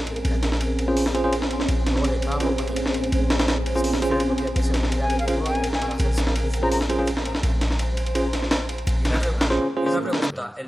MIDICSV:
0, 0, Header, 1, 7, 480
1, 0, Start_track
1, 0, Key_signature, -5, "minor"
1, 0, Tempo, 359281
1, 331, Time_signature, 4, 2, 24, 8
1, 13767, End_track
2, 0, Start_track
2, 0, Title_t, "Flute"
2, 0, Program_c, 0, 73
2, 6694, Note_on_c, 0, 80, 80
2, 6910, Note_off_c, 0, 80, 0
2, 6938, Note_on_c, 0, 77, 85
2, 7011, Note_off_c, 0, 77, 0
2, 7056, Note_on_c, 0, 77, 68
2, 7134, Note_off_c, 0, 77, 0
2, 7295, Note_on_c, 0, 80, 86
2, 7583, Note_off_c, 0, 80, 0
2, 7658, Note_on_c, 0, 80, 81
2, 7944, Note_off_c, 0, 80, 0
2, 8859, Note_on_c, 0, 82, 82
2, 8932, Note_off_c, 0, 82, 0
2, 8978, Note_on_c, 0, 82, 70
2, 9054, Note_off_c, 0, 82, 0
2, 13767, End_track
3, 0, Start_track
3, 0, Title_t, "String machine"
3, 0, Program_c, 1, 50
3, 0, Note_on_c, 1, 60, 79
3, 0, Note_on_c, 1, 61, 70
3, 0, Note_on_c, 1, 68, 70
3, 0, Note_on_c, 1, 70, 85
3, 2240, Note_off_c, 1, 70, 0
3, 2250, Note_on_c, 1, 72, 90
3, 6077, Note_off_c, 1, 72, 0
3, 6092, Note_on_c, 1, 70, 84
3, 9918, Note_off_c, 1, 70, 0
3, 9933, Note_on_c, 1, 72, 87
3, 12760, Note_off_c, 1, 68, 0
3, 12761, Note_off_c, 1, 60, 0
3, 12761, Note_off_c, 1, 61, 0
3, 12808, Note_off_c, 1, 72, 0
3, 13767, End_track
4, 0, Start_track
4, 0, Title_t, "Tine electric piano"
4, 0, Program_c, 2, 4
4, 1176, Note_on_c, 2, 61, 85
4, 1176, Note_on_c, 2, 65, 78
4, 1176, Note_on_c, 2, 68, 75
4, 1176, Note_on_c, 2, 72, 88
4, 1387, Note_off_c, 2, 61, 0
4, 1388, Note_off_c, 2, 65, 0
4, 1388, Note_off_c, 2, 68, 0
4, 1388, Note_off_c, 2, 72, 0
4, 1530, Note_on_c, 2, 68, 75
4, 1531, Note_on_c, 2, 61, 81
4, 1531, Note_on_c, 2, 65, 73
4, 1531, Note_on_c, 2, 72, 82
4, 1625, Note_off_c, 2, 68, 0
4, 1626, Note_off_c, 2, 61, 0
4, 1626, Note_off_c, 2, 65, 0
4, 1626, Note_off_c, 2, 72, 0
4, 1656, Note_on_c, 2, 68, 71
4, 1656, Note_on_c, 2, 72, 85
4, 1657, Note_on_c, 2, 61, 73
4, 1657, Note_on_c, 2, 65, 69
4, 1785, Note_off_c, 2, 65, 0
4, 1785, Note_off_c, 2, 68, 0
4, 1785, Note_off_c, 2, 72, 0
4, 1786, Note_off_c, 2, 61, 0
4, 3212, Note_on_c, 2, 61, 70
4, 3212, Note_on_c, 2, 65, 61
4, 3212, Note_on_c, 2, 68, 66
4, 3212, Note_on_c, 2, 72, 75
4, 3348, Note_off_c, 2, 61, 0
4, 3348, Note_off_c, 2, 65, 0
4, 3348, Note_off_c, 2, 68, 0
4, 3349, Note_off_c, 2, 72, 0
4, 5017, Note_on_c, 2, 61, 81
4, 5017, Note_on_c, 2, 72, 89
4, 5018, Note_on_c, 2, 65, 79
4, 5018, Note_on_c, 2, 68, 76
4, 5228, Note_off_c, 2, 61, 0
4, 5228, Note_off_c, 2, 65, 0
4, 5228, Note_off_c, 2, 68, 0
4, 5228, Note_off_c, 2, 72, 0
4, 5372, Note_on_c, 2, 61, 81
4, 5372, Note_on_c, 2, 65, 70
4, 5372, Note_on_c, 2, 68, 69
4, 5372, Note_on_c, 2, 72, 84
4, 5466, Note_off_c, 2, 61, 0
4, 5466, Note_off_c, 2, 65, 0
4, 5466, Note_off_c, 2, 72, 0
4, 5467, Note_off_c, 2, 68, 0
4, 5495, Note_on_c, 2, 61, 72
4, 5495, Note_on_c, 2, 65, 69
4, 5495, Note_on_c, 2, 68, 65
4, 5496, Note_on_c, 2, 72, 85
4, 5625, Note_off_c, 2, 61, 0
4, 5625, Note_off_c, 2, 65, 0
4, 5625, Note_off_c, 2, 68, 0
4, 5625, Note_off_c, 2, 72, 0
4, 7051, Note_on_c, 2, 68, 65
4, 7052, Note_on_c, 2, 61, 69
4, 7052, Note_on_c, 2, 65, 65
4, 7052, Note_on_c, 2, 72, 75
4, 7188, Note_off_c, 2, 61, 0
4, 7188, Note_off_c, 2, 68, 0
4, 7188, Note_off_c, 2, 72, 0
4, 7189, Note_off_c, 2, 65, 0
4, 8855, Note_on_c, 2, 65, 79
4, 8856, Note_on_c, 2, 61, 85
4, 8856, Note_on_c, 2, 68, 79
4, 8856, Note_on_c, 2, 72, 91
4, 9067, Note_off_c, 2, 61, 0
4, 9067, Note_off_c, 2, 65, 0
4, 9068, Note_off_c, 2, 68, 0
4, 9068, Note_off_c, 2, 72, 0
4, 9211, Note_on_c, 2, 61, 77
4, 9211, Note_on_c, 2, 65, 73
4, 9211, Note_on_c, 2, 68, 72
4, 9212, Note_on_c, 2, 72, 85
4, 9306, Note_off_c, 2, 61, 0
4, 9306, Note_off_c, 2, 65, 0
4, 9306, Note_off_c, 2, 68, 0
4, 9306, Note_off_c, 2, 72, 0
4, 9334, Note_on_c, 2, 68, 70
4, 9334, Note_on_c, 2, 72, 84
4, 9335, Note_on_c, 2, 61, 75
4, 9335, Note_on_c, 2, 65, 72
4, 9464, Note_off_c, 2, 68, 0
4, 9464, Note_off_c, 2, 72, 0
4, 9465, Note_off_c, 2, 61, 0
4, 9465, Note_off_c, 2, 65, 0
4, 10891, Note_on_c, 2, 61, 70
4, 10891, Note_on_c, 2, 65, 67
4, 10891, Note_on_c, 2, 68, 69
4, 10891, Note_on_c, 2, 72, 80
4, 11028, Note_off_c, 2, 61, 0
4, 11028, Note_off_c, 2, 65, 0
4, 11028, Note_off_c, 2, 68, 0
4, 11028, Note_off_c, 2, 72, 0
4, 12695, Note_on_c, 2, 68, 82
4, 12696, Note_on_c, 2, 61, 90
4, 12696, Note_on_c, 2, 65, 80
4, 12696, Note_on_c, 2, 72, 99
4, 12907, Note_off_c, 2, 68, 0
4, 12908, Note_off_c, 2, 61, 0
4, 12908, Note_off_c, 2, 65, 0
4, 12908, Note_off_c, 2, 72, 0
4, 13050, Note_on_c, 2, 65, 77
4, 13050, Note_on_c, 2, 68, 71
4, 13050, Note_on_c, 2, 72, 90
4, 13051, Note_on_c, 2, 61, 78
4, 13145, Note_off_c, 2, 65, 0
4, 13145, Note_off_c, 2, 68, 0
4, 13145, Note_off_c, 2, 72, 0
4, 13146, Note_off_c, 2, 61, 0
4, 13176, Note_on_c, 2, 61, 81
4, 13176, Note_on_c, 2, 72, 85
4, 13177, Note_on_c, 2, 65, 71
4, 13177, Note_on_c, 2, 68, 71
4, 13305, Note_off_c, 2, 61, 0
4, 13305, Note_off_c, 2, 68, 0
4, 13305, Note_off_c, 2, 72, 0
4, 13306, Note_off_c, 2, 65, 0
4, 13767, End_track
5, 0, Start_track
5, 0, Title_t, "808-style bass"
5, 0, Program_c, 3, 38
5, 0, Note_on_c, 3, 34, 85
5, 308, Note_off_c, 3, 34, 0
5, 331, Note_on_c, 3, 34, 83
5, 2228, Note_off_c, 3, 34, 0
5, 2252, Note_on_c, 3, 34, 80
5, 4149, Note_off_c, 3, 34, 0
5, 4171, Note_on_c, 3, 34, 83
5, 6068, Note_off_c, 3, 34, 0
5, 6090, Note_on_c, 3, 34, 83
5, 7988, Note_off_c, 3, 34, 0
5, 8009, Note_on_c, 3, 34, 86
5, 9908, Note_off_c, 3, 34, 0
5, 9930, Note_on_c, 3, 34, 85
5, 11828, Note_off_c, 3, 34, 0
5, 11849, Note_on_c, 3, 34, 81
5, 12811, Note_off_c, 3, 34, 0
5, 13767, End_track
6, 0, Start_track
6, 0, Title_t, "Swell"
6, 0, Program_c, 4, 103
6, 12811, Note_on_c, 4, 60, 71
6, 13767, Note_off_c, 4, 60, 0
6, 13767, End_track
7, 0, Start_track
7, 0, Title_t, "Drums"
7, 91, Note_on_c, 9, 51, 60
7, 216, Note_off_c, 9, 51, 0
7, 216, Note_on_c, 9, 51, 38
7, 331, Note_off_c, 9, 51, 0
7, 331, Note_on_c, 9, 51, 80
7, 465, Note_off_c, 9, 51, 0
7, 570, Note_on_c, 9, 38, 41
7, 570, Note_on_c, 9, 51, 62
7, 696, Note_off_c, 9, 38, 0
7, 696, Note_on_c, 9, 38, 46
7, 704, Note_off_c, 9, 51, 0
7, 810, Note_on_c, 9, 51, 77
7, 829, Note_off_c, 9, 38, 0
7, 944, Note_off_c, 9, 51, 0
7, 1051, Note_on_c, 9, 51, 64
7, 1185, Note_off_c, 9, 51, 0
7, 1291, Note_on_c, 9, 46, 76
7, 1416, Note_on_c, 9, 38, 46
7, 1425, Note_off_c, 9, 46, 0
7, 1531, Note_on_c, 9, 51, 62
7, 1549, Note_off_c, 9, 38, 0
7, 1665, Note_off_c, 9, 51, 0
7, 1771, Note_on_c, 9, 51, 83
7, 1897, Note_on_c, 9, 38, 45
7, 1904, Note_off_c, 9, 51, 0
7, 2012, Note_on_c, 9, 51, 59
7, 2030, Note_off_c, 9, 38, 0
7, 2135, Note_on_c, 9, 38, 42
7, 2146, Note_off_c, 9, 51, 0
7, 2251, Note_on_c, 9, 51, 80
7, 2269, Note_off_c, 9, 38, 0
7, 2384, Note_off_c, 9, 51, 0
7, 2492, Note_on_c, 9, 38, 36
7, 2492, Note_on_c, 9, 51, 63
7, 2616, Note_off_c, 9, 38, 0
7, 2616, Note_on_c, 9, 38, 32
7, 2625, Note_off_c, 9, 51, 0
7, 2731, Note_on_c, 9, 51, 80
7, 2749, Note_off_c, 9, 38, 0
7, 2864, Note_off_c, 9, 51, 0
7, 2970, Note_on_c, 9, 51, 65
7, 3094, Note_off_c, 9, 51, 0
7, 3094, Note_on_c, 9, 51, 42
7, 3209, Note_off_c, 9, 51, 0
7, 3209, Note_on_c, 9, 51, 80
7, 3343, Note_off_c, 9, 51, 0
7, 3451, Note_on_c, 9, 51, 62
7, 3574, Note_off_c, 9, 51, 0
7, 3574, Note_on_c, 9, 51, 38
7, 3692, Note_off_c, 9, 51, 0
7, 3692, Note_on_c, 9, 51, 84
7, 3817, Note_on_c, 9, 38, 41
7, 3825, Note_off_c, 9, 51, 0
7, 3932, Note_on_c, 9, 51, 58
7, 3950, Note_off_c, 9, 38, 0
7, 4056, Note_off_c, 9, 51, 0
7, 4056, Note_on_c, 9, 51, 39
7, 4172, Note_off_c, 9, 51, 0
7, 4172, Note_on_c, 9, 51, 77
7, 4306, Note_off_c, 9, 51, 0
7, 4411, Note_on_c, 9, 38, 96
7, 4411, Note_on_c, 9, 51, 74
7, 4535, Note_off_c, 9, 38, 0
7, 4535, Note_off_c, 9, 51, 0
7, 4535, Note_on_c, 9, 38, 94
7, 4535, Note_on_c, 9, 51, 72
7, 4651, Note_off_c, 9, 38, 0
7, 4651, Note_off_c, 9, 51, 0
7, 4651, Note_on_c, 9, 38, 97
7, 4651, Note_on_c, 9, 51, 73
7, 4785, Note_off_c, 9, 38, 0
7, 4785, Note_off_c, 9, 51, 0
7, 4891, Note_on_c, 9, 51, 67
7, 5024, Note_off_c, 9, 51, 0
7, 5131, Note_on_c, 9, 46, 75
7, 5256, Note_on_c, 9, 38, 46
7, 5265, Note_off_c, 9, 46, 0
7, 5372, Note_on_c, 9, 51, 61
7, 5390, Note_off_c, 9, 38, 0
7, 5506, Note_off_c, 9, 51, 0
7, 5611, Note_on_c, 9, 51, 72
7, 5744, Note_off_c, 9, 51, 0
7, 5850, Note_on_c, 9, 51, 53
7, 5976, Note_off_c, 9, 51, 0
7, 5976, Note_on_c, 9, 51, 36
7, 6091, Note_off_c, 9, 51, 0
7, 6091, Note_on_c, 9, 51, 80
7, 6225, Note_off_c, 9, 51, 0
7, 6331, Note_on_c, 9, 38, 36
7, 6331, Note_on_c, 9, 51, 67
7, 6456, Note_off_c, 9, 38, 0
7, 6456, Note_on_c, 9, 38, 34
7, 6465, Note_off_c, 9, 51, 0
7, 6572, Note_on_c, 9, 51, 82
7, 6589, Note_off_c, 9, 38, 0
7, 6706, Note_off_c, 9, 51, 0
7, 6811, Note_on_c, 9, 51, 68
7, 6934, Note_off_c, 9, 51, 0
7, 6934, Note_on_c, 9, 51, 43
7, 7050, Note_off_c, 9, 51, 0
7, 7050, Note_on_c, 9, 51, 85
7, 7184, Note_off_c, 9, 51, 0
7, 7290, Note_on_c, 9, 51, 62
7, 7415, Note_off_c, 9, 51, 0
7, 7415, Note_on_c, 9, 51, 38
7, 7531, Note_off_c, 9, 51, 0
7, 7531, Note_on_c, 9, 51, 86
7, 7655, Note_on_c, 9, 38, 41
7, 7664, Note_off_c, 9, 51, 0
7, 7770, Note_on_c, 9, 51, 58
7, 7788, Note_off_c, 9, 38, 0
7, 7896, Note_off_c, 9, 51, 0
7, 7896, Note_on_c, 9, 51, 38
7, 8012, Note_off_c, 9, 51, 0
7, 8012, Note_on_c, 9, 51, 80
7, 8145, Note_off_c, 9, 51, 0
7, 8252, Note_on_c, 9, 38, 40
7, 8252, Note_on_c, 9, 51, 67
7, 8376, Note_off_c, 9, 38, 0
7, 8376, Note_on_c, 9, 38, 48
7, 8386, Note_off_c, 9, 51, 0
7, 8491, Note_on_c, 9, 51, 81
7, 8509, Note_off_c, 9, 38, 0
7, 8625, Note_off_c, 9, 51, 0
7, 8731, Note_on_c, 9, 51, 68
7, 8865, Note_off_c, 9, 51, 0
7, 8971, Note_on_c, 9, 46, 74
7, 9095, Note_on_c, 9, 38, 45
7, 9105, Note_off_c, 9, 46, 0
7, 9212, Note_on_c, 9, 51, 65
7, 9229, Note_off_c, 9, 38, 0
7, 9346, Note_off_c, 9, 51, 0
7, 9451, Note_on_c, 9, 51, 81
7, 9576, Note_on_c, 9, 38, 43
7, 9585, Note_off_c, 9, 51, 0
7, 9692, Note_on_c, 9, 51, 61
7, 9710, Note_off_c, 9, 38, 0
7, 9815, Note_on_c, 9, 38, 42
7, 9825, Note_off_c, 9, 51, 0
7, 9930, Note_on_c, 9, 51, 81
7, 9949, Note_off_c, 9, 38, 0
7, 10064, Note_off_c, 9, 51, 0
7, 10171, Note_on_c, 9, 38, 38
7, 10171, Note_on_c, 9, 51, 63
7, 10295, Note_off_c, 9, 38, 0
7, 10295, Note_on_c, 9, 38, 34
7, 10305, Note_off_c, 9, 51, 0
7, 10411, Note_on_c, 9, 51, 80
7, 10429, Note_off_c, 9, 38, 0
7, 10545, Note_off_c, 9, 51, 0
7, 10650, Note_on_c, 9, 51, 65
7, 10774, Note_off_c, 9, 51, 0
7, 10774, Note_on_c, 9, 51, 42
7, 10890, Note_off_c, 9, 51, 0
7, 10890, Note_on_c, 9, 51, 82
7, 11024, Note_off_c, 9, 51, 0
7, 11131, Note_on_c, 9, 38, 33
7, 11131, Note_on_c, 9, 51, 60
7, 11255, Note_off_c, 9, 38, 0
7, 11255, Note_on_c, 9, 38, 30
7, 11265, Note_off_c, 9, 51, 0
7, 11369, Note_off_c, 9, 38, 0
7, 11369, Note_on_c, 9, 38, 99
7, 11369, Note_on_c, 9, 51, 78
7, 11503, Note_off_c, 9, 38, 0
7, 11503, Note_off_c, 9, 51, 0
7, 11610, Note_on_c, 9, 51, 57
7, 11734, Note_off_c, 9, 51, 0
7, 11734, Note_on_c, 9, 51, 36
7, 11851, Note_off_c, 9, 51, 0
7, 11851, Note_on_c, 9, 51, 82
7, 11985, Note_off_c, 9, 51, 0
7, 12091, Note_on_c, 9, 38, 39
7, 12091, Note_on_c, 9, 51, 64
7, 12215, Note_off_c, 9, 38, 0
7, 12215, Note_on_c, 9, 38, 47
7, 12225, Note_off_c, 9, 51, 0
7, 12331, Note_on_c, 9, 51, 86
7, 12349, Note_off_c, 9, 38, 0
7, 12464, Note_off_c, 9, 51, 0
7, 12572, Note_on_c, 9, 38, 98
7, 12572, Note_on_c, 9, 51, 77
7, 12697, Note_off_c, 9, 38, 0
7, 12697, Note_on_c, 9, 38, 40
7, 12705, Note_off_c, 9, 51, 0
7, 12831, Note_off_c, 9, 38, 0
7, 13532, Note_on_c, 9, 38, 52
7, 13657, Note_off_c, 9, 38, 0
7, 13657, Note_on_c, 9, 38, 70
7, 13767, Note_off_c, 9, 38, 0
7, 13767, End_track
0, 0, End_of_file